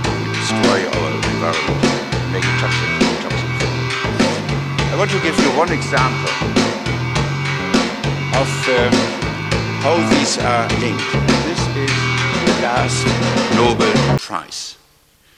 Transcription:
<<
  \new Staff \with { instrumentName = "Picked electric bass" } { \clef bass \time 4/4 \key a \major \tempo 4 = 102 a,,8. a,8 r16 a,,8 a,,8 r16 fis,,8 r16 e,,8 | e,,8. e,8 r16 e,,8 e,,8 r16 a,,16 gis,,8 fis,,8 | fis,,8. fis,8 r16 fis,,8 fis,,8 r16 a,,8 r16 e,,8 | fis,,8. fis,8 r16 fis,,8 fis,,8 r16 a,,8 r16 gis,,8 |
a,,8. a,8 r16 a,,8 a,,8 r16 cis,8 r16 e,,8 | e,,8. e,8 r16 e,,8 e,,8 r16 a,,8 r16 cis,8 | }
  \new DrumStaff \with { instrumentName = "Drums" } \drummode { \time 4/4 <bd cymr>8 cymr8 <cymr sn>8 <bd cymr>8 <bd cymr>8 cymr16 bd16 <cymr sn>8 <bd cymr>8 | cymr8 cymr8 <cymr sn>8 <bd cymr>8 <bd cymr>8 cymr16 bd16 <cymr sn>8 <bd cymr>8 | <bd cymr>8 cymr8 <cymr sn>8 <bd cymr>8 <bd cymr>8 cymr16 bd16 <cymr sn>8 <bd cymr>8 | <bd cymr>8 cymr8 <cymr sn>8 <bd cymr>8 <bd cymr>8 cymr16 bd16 <cymr sn>16 sn16 <bd cymr>8 |
<bd cymr>8 cymr8 <cymr sn>8 <bd cymr>8 <bd cymr>8 cymr16 bd16 <cymr sn>8 <bd cymr>8 | cymr8 cymr16 sn16 <cymr sn>8 <bd cymr>8 <bd sn>16 sn16 sn16 sn16 bd16 sn16 sn16 tomfh16 | }
>>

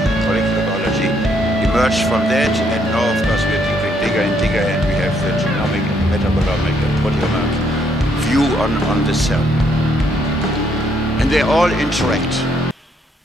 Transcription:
<<
  \new Staff \with { instrumentName = "Lead electric guitar" } { \time 4/4 \key d \minor \tempo 4 = 76 cis''4. e''2 cis''8 | d''2. r4 | r1 | r1 | }
  \new Staff \with { instrumentName = "Distorted electric guitar" } { \clef bass \time 4/4 \key d \minor <a, e a cis' e' a'>4. <a, e a cis' e' a'>4. <a, e a cis' e' a'>4 | <g, d g bes d' g'>4. <g, d g bes d' g'>4. <g, d g bes d' g'>4 | <d, a, d>4 <ees, bes, ees>4 <d, a, d>4. <ees, bes, ees>8~ | <ees, bes, ees>8 <d, a, d>4. <a, e a>4 <f, c f>4 | }
  \new Staff \with { instrumentName = "Distorted electric guitar" } { \clef bass \time 4/4 \key d \minor <a, e a>2~ <a, e a>8 <a, e a>8 <a, e a>4 | <g, d g>2~ <g, d g>8 <g, d g>8 <g, d g>4 | <d, a, d>4 <ees, bes, ees>4 <d, a, d>4. <ees, bes, ees>8~ | <ees, bes, ees>8 <d, a, d>4. <a, e a>4 <f, c f>4 | }
  \new Staff \with { instrumentName = "Distorted electric guitar" } { \clef bass \time 4/4 \key d \minor <a, e a>1 | <g, d g>1 | <d, a, d>4 <ees, bes, ees>4 <d, a, d>4. <ees, bes, ees>8~ | <ees, bes, ees>8 <d, a, d>4. <a, e a>4 <f, c f>4 | }
  \new Staff \with { instrumentName = "Fingered electric bass" } { \clef bass \time 4/4 \key d \minor a,,4 cis,8 e,8 e,4 e,4 | g,,4 bes,,4 bes,,8 bes,,8 d,8 e,,8 | d,,4 ees,,4 d,,4. ees,,8~ | ees,,8 d,,4. a,,4 f,,4 | }
  \new DrumStaff \with { instrumentName = "Drums" } \drummode { \time 4/4 <cymc bd>8 cymc8 <cymc sn>8 <cymc bd>8 <cymc bd>8 cymc8 <cymc sn>8 cymc8 | <cymc bd>8 cymc8 <cymc sn>8 <cymc bd>8 <cymc bd>8 cymc8 sn8 toml16 tomfh16 | <cymc bd>8 cymc8 <cymc sn>8 cymc8 <cymc bd>8 <cymc sn>8 <cymc sn>8 <cymc bd>8 | <cymc bd>8 <cymc bd>16 sn16 <cymc sn>8 cymc8 <cymc bd>8 cymc8 <cymc sn>8 cymc8 | }
>>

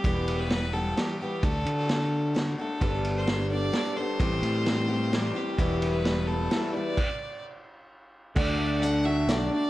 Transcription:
<<
  \new Staff \with { instrumentName = "Fiddle" } { \time 3/4 \key d \mixolydian \tempo 4 = 130 g'8. b'8. a'8 g'8 g'8 | a'2 r8 a'8~ | a'8. c''8. d''4 c''8~ | c''2~ c''8 g'8~ |
g'8. b'8. a'4 d''8~ | d''4 r2 | d''4 fis''8 e''8 d''8 d''8 | }
  \new Staff \with { instrumentName = "Upright piano" } { \time 3/4 \key d \mixolydian r2. | r2. | r2. | r2. |
r2. | r2. | <fis' a' d''>8 r8 <fis' a' d''>8 r8 <fis' a' d''>8 r8 | }
  \new Staff \with { instrumentName = "Steel-string acoustic guitar" } { \time 3/4 \key d \mixolydian <e, b, e g b g'>4 <e g b g'>8 <e g b g'>8 <e g b g'>8 <e g b g'>8 | <d a d' fis'>4 <d a d' fis'>4 <d a d' fis'>8 <a d' fis'>8 | <g b d' a'>4 <g b d' a'>8 <b d' a'>8 <g b d' a'>8 <b d' a'>8 | <a, e g c' g'>4 <e g c' g'>8 <g c' g'>8 <e g c' g'>8 <g c' g'>8 |
<e, b, e g b e'>4 <e g b e'>4 <e g b e'>8 <e g b e'>8 | r2. | <d a d' fis'>4 <d a d' fis'>8 <a d' fis'>8 <d a d' fis'>8 <a d' fis'>8 | }
  \new Staff \with { instrumentName = "Clean electric guitar" } { \clef bass \time 3/4 \key d \mixolydian r2. | r2. | <g b d' a'>2 <g b d' a'>4 | <a, e g c' g'>2 <a, e g c' g'>4 |
<e, b, e g b e'>2 <e, b, e g b e'>4 | r2. | d8 a8 d'8 fis'8 d'8 d8 | }
  \new Staff \with { instrumentName = "Fingered electric bass" } { \clef bass \time 3/4 \key d \mixolydian e,,2 r4 | d,8 d2 r8 | g,,2 r4 | a,,8 a,2 r8 |
e,,2 r4 | r2. | d,2 b,,8 r8 | }
  \new DrumStaff \with { instrumentName = "Drums" } \drummode { \time 3/4 <bd cymr>8 cymr8 <cymr sn>4 <cymr sn>4 | <bd cymr>8 cymr8 <cymr sn>4 <cymr sn>4 | <bd cymr>8 cymr8 <cymr sn>4 <cymr sn>4 | <bd cymr>8 cymr8 <cymr sn>4 <cymr sn>4 |
<bd cymr>8 cymr8 <cymr sn>4 <cymr sn>4 | <cymc bd>4 r4 r4 | <cymc bd>4 hh4 <hh sn>4 | }
>>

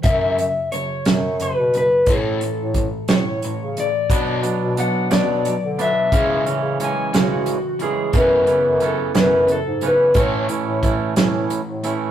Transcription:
<<
  \new Staff \with { instrumentName = "Clean electric guitar" } { \time 6/8 \key fis \minor \tempo 4. = 59 e''4 cis''4 b'8 b'8 | a'4. cis''4 d''8~ | d''4 fis''8 d''4 e''8~ | e''4 gis''8 fis'4 gis'8 |
b'4 a'8 b'8 a'8 b'8 | cis''2~ cis''8 r8 | }
  \new Staff \with { instrumentName = "Clean electric guitar" } { \clef bass \time 6/8 \key fis \minor r2. | r2. | <b, fis b d'>8 <b, fis b d'>8 <b, fis b d'>8 <b, fis b d'>8 r8 <b, fis b d'>8 | <cis e gis cis'>8 <cis e gis cis'>8 <cis e gis cis'>8 <cis e gis cis'>8 r8 <cis e gis cis'>8 |
<cis e b cis'>8 <cis e b cis'>8 <cis e b cis'>8 <cis e b cis'>8 r8 <cis e b cis'>8 | <e a cis' e'>8 <e a cis' e'>8 <e a cis' e'>8 <e a cis' e'>8 r8 <e a cis' e'>8 | }
  \new Staff \with { instrumentName = "Overdriven electric guitar" } { \clef bass \time 6/8 \key fis \minor <fis, cis e>8 <fis, cis>8 <fis, cis>8 <fis, cis>8 <fis, cis>8 <fis, cis>8 | <a, e a>8 <a, e>8 <a, e>8 <a, e>8 <a, e>8 <a, e>8 | <b, fis b>8 <b, fis>8 <b, fis>8 <b, fis>8 <b, fis>8 <b, fis>8 | <cis e gis>8 <cis e>8 <cis e>8 <cis e>8 <cis e>8 <cis e>8 |
<fis, cis e>8 <fis, cis>8 <fis, cis>8 <fis, cis>8 <fis, cis>8 <fis, cis>8 | <a, e a>8 <a, e>8 <a, e>8 <a, e>8 <a, e>8 <a, e>8 | }
  \new Staff \with { instrumentName = "Bass clarinet" } { \clef bass \time 6/8 \key fis \minor fis,8. r8. fis,8. b,8 r16 | a,8. a,8 r16 a,8. cis8 r16 | b,8. b,8 r16 b,8. d8 r16 | cis8. cis8 r16 cis8. r8. |
fis,8. fis,8 r16 fis,8. gis,8 r16 | a,8. a,8 r16 a,8. a,8 r16 | }
  \new DrumStaff \with { instrumentName = "Drums" } \drummode { \time 6/8 <hh bd>8 hh8 hh8 <hh sn>8 hh8 hh8 | <hh bd>8 hh8 <hh bd>8 <hh sn>8 hh8 hh8 | <hh bd>8 hh8 hh8 <hh sn>8 hh8 hh8 | <hh bd>8 hh8 hh8 <hh sn>8 hh8 hh8 |
<hh bd>8 hh8 hh8 <hh sn>8 hh8 hh8 | <hh bd>8 hh8 <hh bd>8 <hh sn>8 hh8 hh8 | }
>>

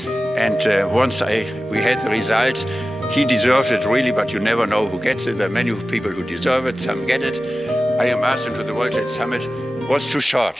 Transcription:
<<
  \new Staff \with { instrumentName = "Steel-string acoustic guitar" } { \time 4/4 \key c \dorian \tempo 4 = 71 ees''2 g''8 f''4 ees''8 | ees''4 r2. | r8 d''8 ees''8. d''8. c''4 bes'8 | }
  \new Staff \with { instrumentName = "Steel-string acoustic guitar" } { \time 4/4 \key c \dorian << { g'16 ees'8 g'16 ees'16 bes8. g'16 ees'8 g'16 ees'16 bes8. | g'16 ees'8 g'16 ees'16 c'8. g'16 d'8 g'16 d'16 bes8. | <bes c' g'>16 g'8 g'16 g'16 c'8. g'16 g'8 g'16 g'16 c'8. | } \\ { c8 ees8 g,8 ees8 c8 ees8 g,8 bes,16 a,16 | aes,8 ees8 aes,8 ees8 bes,8 f8 f,8 f8 | ees8 bes8 bes,8 bes8 ees8 bes8 bes,8 bes8 | } >> }
>>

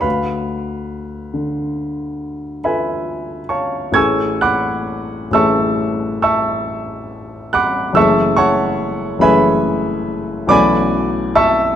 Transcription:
<<
  \new Staff \with { instrumentName = "Grand piano" } { \time 9/8 \key a \major \tempo 4. = 46 <b' f'' b''>2. <b' e'' gis'' b''>4 <cis'' f'' a'' cis'''>8 | <gis'' cis''' e''' gis'''>8 <fis'' b'' d''' fis'''>4 <e'' a'' cis''' e'''>4 <e'' a'' cis''' e'''>4. <fis'' b'' d''' fis'''>8 | <e'' a'' cis''' e'''>8 <cis'' fis'' a'' cis'''>4 <b' e'' gis'' b''>4. <d'' gis'' b'' d'''>4 <e'' a'' cis''' e'''>8 | }
  \new Staff \with { instrumentName = "Grand piano" } { \time 9/8 \key a \major d,4. d4. <f' a'>4. | <a,, e a cis' gis'>4. <a,, e a cis' gis'>2. | <fis,, e a cis' gis'>4. <fis,, e a cis' gis'>4. <b,, e a cis' fis'>4. | }
>>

